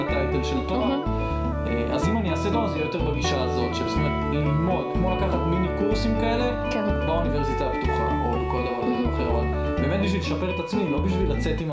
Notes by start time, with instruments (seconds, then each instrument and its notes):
0.06 fretless electric bass D2, trombone A2, alto saxophone D4, clean electric guitar F#4
0.10 nylon-string guitar A3
0.32 trombone D3, alto saxophone F#4, clean electric guitar A4, muted nylon-string guitar stroke
0.57 nylon-string guitar C#4, clean electric guitar C#5
0.81 nylon-string guitar B3, clean electric guitar B4
1.03 fretless electric bass A1, trombone A2, nylon-string guitar A3, alto saxophone E4, clean electric guitar A4
1.19 nylon-string guitar C#4, clean electric guitar B4
1.30 fretless electric bass D2
1.44 nylon-string guitar B3
1.52 trombone A2, alto saxophone D4
1.67 nylon-string guitar A3, clean electric guitar F#4
1.92 nylon-string guitar D4, clean electric guitar A4
2.01 fretless electric bass E2, trombone B2, nylon-string guitar B3, alto saxophone E4, clean electric guitar G4
2.27 trombone B2, nylon-string guitar E4, alto saxophone E4, clean electric guitar B4
2.52 nylon-string guitar D4, clean electric guitar D5
2.76 nylon-string guitar C#4, clean electric guitar B4
2.99 fretless electric bass B1, nylon-string guitar B3, clean electric guitar A4
3.14 nylon-string guitar D4, clean electric guitar B4
3.22 fretless electric bass E2, trombone D3, alto saxophone F#4
3.36 nylon-string guitar C#4, clean electric guitar A4
3.61 nylon-string guitar B3, clean electric guitar G4
3.71 trombone A2, alto saxophone E4
3.85 nylon-string guitar E4, clean electric guitar B4
3.95 fretless electric bass D2, nylon-string guitar A3, clean electric guitar F#4
4.22 nylon-string guitar D4, clean electric guitar A4
4.34 trombone B2, alto saxophone D4
4.44 trombone A2, nylon-string guitar C#4, alto saxophone E4, clean electric guitar C#5
4.68 trombone D3, nylon-string guitar B3, alto saxophone F#4, clean electric guitar B4
4.94 fretless electric bass A1, nylon-string guitar A3, muted clean electric guitar stroke
5.07 nylon-string guitar C#4, clean electric guitar B4
5.19 fretless electric bass D2
5.29 trombone C#3, nylon-string guitar B3, alto saxophone E4, clean electric guitar A4
5.55 nylon-string guitar A3, clean electric guitar F#4
5.66 trombone A2, alto saxophone D4
5.80 nylon-string guitar D4, clean electric guitar A4
5.91 fretless electric bass G1, clean electric guitar G4, muted nylon-string guitar stroke
6.15 nylon-string guitar D4, clean electric guitar A4
6.40 nylon-string guitar C#4, clean electric guitar C#5
6.64 nylon-string guitar B3, clean electric guitar B4
6.88 fretless electric bass D2, nylon-string guitar A3, clean electric guitar A4
7.01 nylon-string guitar C#4, clean electric guitar B4
7.13 fretless electric bass G1
7.25 nylon-string guitar B3
7.38 alto saxophone A4
7.49 nylon-string guitar A3, clean electric guitar F#4
7.73 nylon-string guitar D4, clean electric guitar G4
7.84 fretless electric bass D2, clean electric guitar F#4, alto saxophone A4, muted nylon-string guitar stroke
8.08 nylon-string guitar D4, clean electric guitar A4
8.33 alto saxophone F#4, clean electric guitar C#5, muted nylon-string guitar stroke
8.57 nylon-string guitar B3, clean electric guitar B4
8.81 nylon-string guitar A3, alto saxophone F#4, clean electric guitar A4
8.93 nylon-string guitar C#4, clean electric guitar B4
9.05 fretless electric bass D2, alto saxophone E4
9.17 nylon-string guitar B3, clean electric guitar A4
9.29 fretless electric bass D2, alto saxophone F#4
9.41 nylon-string guitar A3, clean electric guitar F#4
9.53 alto saxophone D4
9.65 nylon-string guitar D4, clean electric guitar A4
9.77 fretless electric bass E2, nylon-string guitar B3, clean electric guitar G4
10.00 nylon-string guitar E4, clean electric guitar B4
10.24 nylon-string guitar D4, clean electric guitar C#5
10.49 nylon-string guitar C#4, clean electric guitar B4
10.73 nylon-string guitar B3, clean electric guitar A4
10.86 nylon-string guitar D4, clean electric guitar B4
10.97 fretless electric bass E2
11.10 nylon-string guitar C#4, clean electric guitar A4
11.21 fretless electric bass A1
11.34 nylon-string guitar B3, clean electric guitar G4
11.58 nylon-string guitar D4, clean electric guitar B4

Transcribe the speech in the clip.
הטייטל של תואר. אה, אז אם אני אעשה תואר זה יהיה יותר בגישה הזאת, של זאת אומרת ללמוד, כמו לקחת מיני קורסים כאלה כן. באוניברסיטה הפתוחה, או בכל דבר כזה או אחר, אבל באמת בשביל לשפר את עצמי, לא בשביל לצאת עם